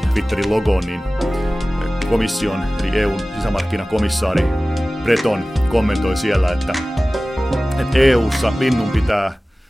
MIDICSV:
0, 0, Header, 1, 6, 480
1, 0, Start_track
1, 0, Tempo, 789474
1, 739, Time_signature, 4, 2, 24, 8
1, 5535, End_track
2, 0, Start_track
2, 0, Title_t, "Analog synth pad"
2, 0, Program_c, 0, 89
2, 0, Note_on_c, 0, 72, 75
2, 0, Note_on_c, 0, 79, 71
2, 0, Note_on_c, 0, 82, 72
2, 0, Note_on_c, 0, 88, 90
2, 714, Note_off_c, 0, 82, 0
2, 719, Note_off_c, 0, 79, 0
2, 719, Note_off_c, 0, 88, 0
2, 741, Note_on_c, 0, 77, 74
2, 741, Note_on_c, 0, 80, 73
2, 741, Note_on_c, 0, 87, 86
2, 2635, Note_off_c, 0, 72, 0
2, 2641, Note_off_c, 0, 77, 0
2, 2641, Note_off_c, 0, 80, 0
2, 2641, Note_off_c, 0, 87, 0
2, 2658, Note_on_c, 0, 79, 76
2, 2658, Note_on_c, 0, 87, 92
2, 2659, Note_on_c, 0, 60, 82
2, 2659, Note_on_c, 0, 77, 78
2, 4559, Note_off_c, 0, 79, 0
2, 4581, Note_on_c, 0, 85, 79
2, 5535, Note_off_c, 0, 60, 0
2, 5535, Note_off_c, 0, 77, 0
2, 5535, Note_off_c, 0, 85, 0
2, 5535, Note_off_c, 0, 87, 0
2, 5535, End_track
3, 0, Start_track
3, 0, Title_t, "Grand piano"
3, 0, Program_c, 1, 0
3, 0, Control_c, 1, 64, 127
3, 0, Note_on_c, 1, 48, 76
3, 0, Note_on_c, 1, 60, 66
3, 0, Note_on_c, 1, 64, 67
3, 0, Note_on_c, 1, 70, 82
3, 467, Note_off_c, 1, 48, 0
3, 473, Note_off_c, 1, 60, 0
3, 479, Note_off_c, 1, 64, 0
3, 485, Note_off_c, 1, 70, 0
3, 722, Note_on_c, 1, 53, 79
3, 734, Note_on_c, 1, 60, 67
3, 746, Note_on_c, 1, 63, 68
3, 748, Control_c, 1, 64, 0
3, 758, Note_on_c, 1, 67, 68
3, 795, Note_off_c, 1, 67, 0
3, 799, Note_on_c, 1, 68, 85
3, 839, Control_c, 1, 64, 127
3, 2626, Note_off_c, 1, 53, 0
3, 2632, Note_off_c, 1, 60, 0
3, 2638, Note_off_c, 1, 63, 0
3, 2642, Note_on_c, 1, 51, 76
3, 2655, Note_on_c, 1, 60, 75
3, 2665, Note_off_c, 1, 68, 0
3, 2667, Control_c, 1, 64, 0
3, 2667, Note_on_c, 1, 65, 72
3, 2680, Note_on_c, 1, 67, 85
3, 2763, Control_c, 1, 64, 127
3, 4243, Note_on_c, 1, 75, 67
3, 4337, Note_off_c, 1, 75, 0
3, 4343, Note_on_c, 1, 72, 72
3, 4473, Note_off_c, 1, 72, 0
3, 4480, Note_on_c, 1, 70, 66
3, 4547, Note_off_c, 1, 51, 0
3, 4553, Note_off_c, 1, 60, 0
3, 4559, Note_off_c, 1, 65, 0
3, 4563, Note_on_c, 1, 49, 81
3, 4565, Note_off_c, 1, 67, 0
3, 4576, Note_on_c, 1, 60, 75
3, 4587, Control_c, 1, 64, 0
3, 4589, Note_on_c, 1, 65, 72
3, 4601, Note_on_c, 1, 75, 86
3, 4704, Control_c, 1, 64, 127
3, 4707, Note_off_c, 1, 70, 0
3, 5535, Note_off_c, 1, 49, 0
3, 5535, Note_off_c, 1, 60, 0
3, 5535, Note_off_c, 1, 65, 0
3, 5535, Note_off_c, 1, 75, 0
3, 5535, End_track
4, 0, Start_track
4, 0, Title_t, "Nylon-string guitar"
4, 0, Program_c, 2, 24
4, 0, Note_on_c, 2, 48, 81
4, 0, Note_on_c, 2, 58, 62
4, 0, Note_on_c, 2, 64, 65
4, 0, Note_on_c, 2, 67, 68
4, 738, Note_on_c, 2, 53, 82
4, 739, Note_off_c, 2, 48, 0
4, 795, Note_off_c, 2, 58, 0
4, 795, Note_off_c, 2, 64, 0
4, 799, Note_off_c, 2, 67, 0
4, 979, Note_on_c, 2, 63, 62
4, 1219, Note_on_c, 2, 60, 61
4, 1220, Note_off_c, 2, 63, 0
4, 1223, Note_on_c, 2, 63, 61
4, 1226, Note_on_c, 2, 68, 69
4, 1458, Note_off_c, 2, 60, 0
4, 1461, Note_on_c, 2, 60, 60
4, 1697, Note_off_c, 2, 63, 0
4, 1699, Note_on_c, 2, 63, 60
4, 2659, Note_on_c, 2, 51, 85
4, 2677, Note_off_c, 2, 53, 0
4, 2718, Note_off_c, 2, 68, 0
4, 2898, Note_off_c, 2, 60, 0
4, 2900, Note_on_c, 2, 60, 66
4, 3141, Note_on_c, 2, 67, 70
4, 3378, Note_off_c, 2, 60, 0
4, 3381, Note_on_c, 2, 60, 67
4, 3619, Note_off_c, 2, 63, 0
4, 3621, Note_on_c, 2, 63, 67
4, 3760, Note_off_c, 2, 63, 0
4, 3760, Note_on_c, 2, 65, 59
4, 3858, Note_off_c, 2, 60, 0
4, 3860, Note_on_c, 2, 60, 65
4, 4097, Note_off_c, 2, 65, 0
4, 4099, Note_on_c, 2, 63, 65
4, 4240, Note_off_c, 2, 63, 0
4, 4240, Note_on_c, 2, 65, 55
4, 4332, Note_off_c, 2, 67, 0
4, 4340, Note_on_c, 2, 67, 73
4, 4578, Note_off_c, 2, 51, 0
4, 4580, Note_on_c, 2, 49, 84
4, 4635, Note_off_c, 2, 67, 0
4, 4636, Note_off_c, 2, 65, 0
4, 4821, Note_on_c, 2, 53, 63
4, 5060, Note_on_c, 2, 63, 74
4, 5294, Note_off_c, 2, 53, 0
4, 5301, Note_on_c, 2, 53, 67
4, 5535, Note_off_c, 2, 49, 0
4, 5535, Note_off_c, 2, 53, 0
4, 5535, Note_off_c, 2, 60, 0
4, 5535, Note_off_c, 2, 63, 0
4, 5535, End_track
5, 0, Start_track
5, 0, Title_t, "Analog synth bass"
5, 0, Program_c, 3, 38
5, 19, Note_on_c, 3, 36, 96
5, 209, Note_off_c, 3, 36, 0
5, 259, Note_on_c, 3, 36, 49
5, 315, Note_off_c, 3, 36, 0
5, 398, Note_on_c, 3, 36, 90
5, 478, Note_off_c, 3, 36, 0
5, 639, Note_on_c, 3, 31, 88
5, 740, Note_on_c, 3, 29, 106
5, 749, Note_off_c, 3, 31, 0
5, 929, Note_off_c, 3, 29, 0
5, 981, Note_on_c, 3, 29, 101
5, 1360, Note_off_c, 3, 29, 0
5, 1461, Note_on_c, 3, 29, 46
5, 1516, Note_off_c, 3, 29, 0
5, 1598, Note_on_c, 3, 29, 94
5, 1678, Note_off_c, 3, 29, 0
5, 1698, Note_on_c, 3, 31, 104
5, 1888, Note_off_c, 3, 31, 0
5, 1939, Note_on_c, 3, 29, 45
5, 1995, Note_off_c, 3, 29, 0
5, 2076, Note_on_c, 3, 29, 89
5, 2157, Note_off_c, 3, 29, 0
5, 2178, Note_on_c, 3, 41, 97
5, 2289, Note_off_c, 3, 41, 0
5, 2419, Note_on_c, 3, 38, 88
5, 2609, Note_off_c, 3, 38, 0
5, 2660, Note_on_c, 3, 39, 112
5, 2960, Note_off_c, 3, 39, 0
5, 3038, Note_on_c, 3, 36, 47
5, 3078, Note_off_c, 3, 36, 0
5, 3379, Note_on_c, 3, 36, 92
5, 3758, Note_off_c, 3, 36, 0
5, 3859, Note_on_c, 3, 36, 101
5, 4049, Note_off_c, 3, 36, 0
5, 4100, Note_on_c, 3, 39, 48
5, 4155, Note_off_c, 3, 39, 0
5, 4239, Note_on_c, 3, 39, 85
5, 4318, Note_off_c, 3, 39, 0
5, 4481, Note_on_c, 3, 36, 94
5, 4560, Note_off_c, 3, 36, 0
5, 4578, Note_on_c, 3, 37, 114
5, 4768, Note_off_c, 3, 37, 0
5, 4818, Note_on_c, 3, 37, 96
5, 5198, Note_off_c, 3, 37, 0
5, 5301, Note_on_c, 3, 39, 49
5, 5356, Note_off_c, 3, 39, 0
5, 5438, Note_on_c, 3, 39, 93
5, 5535, Note_off_c, 3, 39, 0
5, 5535, End_track
6, 0, Start_track
6, 0, Title_t, "Drums"
6, 19, Note_on_c, 9, 36, 95
6, 19, Note_on_c, 9, 42, 35
6, 79, Note_off_c, 9, 42, 0
6, 80, Note_off_c, 9, 36, 0
6, 98, Note_on_c, 9, 42, 48
6, 159, Note_off_c, 9, 42, 0
6, 178, Note_on_c, 9, 42, 60
6, 239, Note_off_c, 9, 42, 0
6, 257, Note_on_c, 9, 42, 59
6, 266, Note_on_c, 9, 26, 106
6, 318, Note_off_c, 9, 42, 0
6, 327, Note_off_c, 9, 26, 0
6, 398, Note_on_c, 9, 36, 91
6, 459, Note_off_c, 9, 36, 0
6, 500, Note_on_c, 9, 42, 65
6, 561, Note_off_c, 9, 42, 0
6, 737, Note_on_c, 9, 42, 67
6, 798, Note_off_c, 9, 42, 0
6, 976, Note_on_c, 9, 42, 55
6, 1037, Note_off_c, 9, 42, 0
6, 1226, Note_on_c, 9, 26, 104
6, 1287, Note_off_c, 9, 26, 0
6, 1460, Note_on_c, 9, 42, 62
6, 1521, Note_off_c, 9, 42, 0
6, 1698, Note_on_c, 9, 42, 72
6, 1758, Note_off_c, 9, 42, 0
6, 1939, Note_on_c, 9, 42, 57
6, 2000, Note_off_c, 9, 42, 0
6, 2180, Note_on_c, 9, 42, 61
6, 2188, Note_on_c, 9, 26, 112
6, 2240, Note_off_c, 9, 42, 0
6, 2249, Note_off_c, 9, 26, 0
6, 2423, Note_on_c, 9, 42, 64
6, 2484, Note_off_c, 9, 42, 0
6, 2660, Note_on_c, 9, 36, 117
6, 2661, Note_on_c, 9, 42, 70
6, 2721, Note_off_c, 9, 36, 0
6, 2722, Note_off_c, 9, 42, 0
6, 2899, Note_on_c, 9, 42, 57
6, 2960, Note_off_c, 9, 42, 0
6, 3148, Note_on_c, 9, 39, 111
6, 3209, Note_off_c, 9, 39, 0
6, 3379, Note_on_c, 9, 36, 97
6, 3382, Note_on_c, 9, 42, 68
6, 3440, Note_off_c, 9, 36, 0
6, 3442, Note_off_c, 9, 42, 0
6, 3620, Note_on_c, 9, 42, 74
6, 3681, Note_off_c, 9, 42, 0
6, 3858, Note_on_c, 9, 42, 39
6, 3860, Note_on_c, 9, 36, 96
6, 3919, Note_off_c, 9, 42, 0
6, 3921, Note_off_c, 9, 36, 0
6, 3940, Note_on_c, 9, 42, 50
6, 4001, Note_off_c, 9, 42, 0
6, 4020, Note_on_c, 9, 42, 67
6, 4081, Note_off_c, 9, 42, 0
6, 4100, Note_on_c, 9, 42, 62
6, 4109, Note_on_c, 9, 39, 119
6, 4161, Note_off_c, 9, 42, 0
6, 4170, Note_off_c, 9, 39, 0
6, 4239, Note_on_c, 9, 36, 98
6, 4300, Note_off_c, 9, 36, 0
6, 4340, Note_on_c, 9, 46, 78
6, 4401, Note_off_c, 9, 46, 0
6, 4578, Note_on_c, 9, 42, 68
6, 4638, Note_off_c, 9, 42, 0
6, 4817, Note_on_c, 9, 42, 57
6, 4819, Note_on_c, 9, 36, 96
6, 4878, Note_off_c, 9, 42, 0
6, 4879, Note_off_c, 9, 36, 0
6, 5067, Note_on_c, 9, 39, 109
6, 5128, Note_off_c, 9, 39, 0
6, 5300, Note_on_c, 9, 42, 67
6, 5361, Note_off_c, 9, 42, 0
6, 5438, Note_on_c, 9, 36, 101
6, 5499, Note_off_c, 9, 36, 0
6, 5535, End_track
0, 0, End_of_file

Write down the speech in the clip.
Twitterin logoon, niin eh, komission, eli EUn sisämarkkinakomissaari Breton kommentoi siellä, että, että EUssa linnun pitää